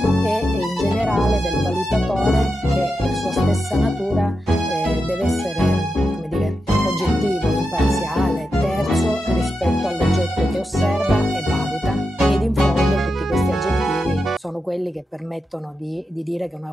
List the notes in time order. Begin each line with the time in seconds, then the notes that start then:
0.04 F#1 F#2 F#3 A3 C#4 A4 A5
0.41 C#2 C#3 F#3 A3 C#4 A4
0.62 B5
0.79 F#1 F#2 F#3 A3 C#4 A4 A5
0.91 E5
0.98 A1 F#5
1.02 G#1
1.07 A1
1.11 A#1
1.16 B1 B2 F#3 B3 D4 A4 G#5
1.53 F#1 F#2 F#3 B3 D4 A4
1.73 A5
1.90 B1 B2 F#3 B3 D4 A4 F#5
2.02 C#5
2.09 A#1 B1
2.17 B1 F#5
2.22 C2
2.26 C#2 C#3 F#3 A3 C#4 A4
2.63 C#2 C#3 F3 B3 C#4 G#4 F5
2.99 G#1 G#2 F3 B3 C#4 G#4 G#5
3.23 D#2
3.27 E2
3.32 F2
3.36 F#1 F#2 E3 F#3 A3 C#4 F#4 F#5
3.72 C#2 C#3 E3 A3 C#4 F#4
4.11 F#1 F#2 E3 F#3 A3 C#4 F#4
4.47 E2 E3 G#3 B3 E4 G#4 G#5
4.84 B1 B2 E3 G#3 B3 E4 G#4 E5
5.21 E2 E3 G#3 B3 E4 G#4 F#5
5.42 G#5
5.58 F#1 F#2 F#3 G#3 C#4 F#4 G#4
5.95 C#2 C#3 F#3 G#3 C#4 F#4 G#4
6.32 F#1 F#2 F#3 G#3 C#4 F#4 G#4
6.69 G#1 G#2 F#3 G#3 C4 D#4 F#4 G#4 C6
7.05 D#1 D#2 F#3 G#3 C4 D#4 F#4 G#4 F#5
7.43 G#1 G#2 F#3 G#3 C4 D#4 F#4 G#4 G#5
7.61 A5
7.78 C#2 C#3 F#3 A3 C#4 F#4 A4
8.15 C#2 C#3 F#3 A3 C#4 F#4 A4
8.51 C#2 C#3 F3 G#3 C#4 F4 G#4 F5
8.62 C#5
8.70 D2 D5
8.77 C#2
8.82 D2 D#2
8.89 E2 E3 G#3 B3 E4 F#4 E5
9.26 B1 B2 E3 G#3 B3 E4 F#4
9.44 F#5
9.63 E2 E3 G#3 B3 E4 F#4 G#5
9.84 F#5
10.00 F#1 F#2 E3 F#3 A3 C#4 E4 F#4
10.36 C#2 C#3 E3 A3 C#4 E4 F#4
10.73 F#1 F#2 E3 F#3 A3 C#4 E4 F#4 F#5
10.83 C#5
10.91 D5
11.08 G#1 G#2 D#3 G#3 C4 F#4 F#5
11.46 D#1 D#2 D#3 G#3 C4 F#4
11.83 G#1 G#2 D#3 G#3 C4 F#4
12.20 C#2 C#3 F#3 G#3 C#4 F#4 G#4 C#5 F#5
12.57 C#2 C#3 F#3 G#3 C#4 F#4 G#4 C#5 F#5
12.75 C#2 C#3 F#3 G#3 C#4 F#4 G#4 C#5 F#5 G#5
12.95 G#4 C#5 F5
13.05 C#5
13.15 B4
13.31 F#1 F#2 C#3 F#3 A3 F#4 B4 G#5
13.51 F#4 A4 C#5
13.69 C#2 C#3 F#3 A3 F#4
13.80 B4
13.89 B4
14.05 F#1 F#2 C#3 F#3 A3 F#4 C#5
14.17 F#5
14.25 F#4 B4 D5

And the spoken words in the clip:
e, e in generale del valutatore che per sua stessa natura eh, deve essere dire, oggettivo, imparziale, terzo rispetto all'oggetto che osserva e valuta. Ed in fondo tutti questi aggettivi sono quelli che permettono di, di dire che una